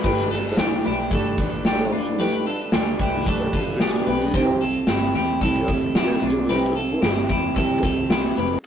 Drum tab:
CC |x-------|--------|--------|--------|
HH |-xxxxxxx|xxxxxxxx|xxxxxxxx|xxxxxxxo|
SD |--o--oo-|--o---o-|--o---o-|--o---o-|
BD |o---oo--|---ooo--|o---oo--|---ooo--|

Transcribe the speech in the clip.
то есть этой долиной, сказал Всевышний, и с, и с жителями ее, и я, я сделаю этот город как тофет, то есть вот